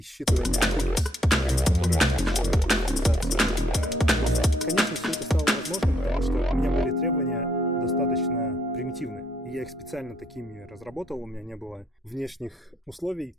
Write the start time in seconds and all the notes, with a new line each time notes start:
0.28 F1, kick, closed hi-hat, cabasa
0.36 closed hi-hat
0.45 F1, cross-stick, closed hi-hat, cabasa
0.54 cabasa
0.62 snare, closed hi-hat, cabasa
0.71 closed hi-hat
0.80 open hi-hat, cabasa
0.97 kick, closed hi-hat, cabasa
1.06 cross-stick, cabasa
1.14 closed hi-hat
1.23 kick, closed hi-hat
1.32 C2, snare, closed hi-hat, cabasa
1.49 open hi-hat, cabasa
1.58 cabasa
1.66 F2, kick, closed hi-hat, cabasa
1.75 closed hi-hat
1.84 cross-stick, closed hi-hat, cabasa
1.92 cabasa
2.01 C2, snare, closed hi-hat, cabasa
2.10 closed hi-hat
2.18 F1, open hi-hat, cabasa
2.27 cross-stick, snare
2.36 closed hi-hat, cabasa
2.44 closed hi-hat, cabasa
2.53 kick, closed hi-hat
2.62 closed hi-hat
2.70 snare, closed hi-hat, cabasa
2.88 open hi-hat, cabasa
2.97 cabasa
3.05 D#1 A#3 D#4 G4 D#5, kick, closed hi-hat, cabasa
3.14 closed hi-hat
3.22 D#1, cross-stick, closed hi-hat, cabasa
3.31 cabasa
3.40 snare, closed hi-hat, cabasa
3.48 closed hi-hat
3.57 open hi-hat, cabasa
3.74 kick, closed hi-hat, cabasa
3.83 cross-stick, cabasa
3.92 closed hi-hat
4.00 kick, closed hi-hat
4.09 A#1, snare, closed hi-hat, cabasa
4.27 open hi-hat, cabasa
4.35 cabasa
4.44 kick, closed hi-hat, cabasa
4.53 closed hi-hat
4.61 cross-stick, closed hi-hat, cabasa
4.70 cabasa
4.78 snare, closed hi-hat, cabasa
4.87 closed hi-hat
4.96 open hi-hat, cabasa
5.05 cross-stick, snare
5.13 closed hi-hat, cabasa
5.22 closed hi-hat, cabasa
5.31 kick, closed hi-hat
5.39 closed hi-hat
5.48 snare, closed hi-hat, cabasa
5.65 open hi-hat, cabasa
5.74 cabasa
5.82 F1 C4 F4 G#4 F5, kick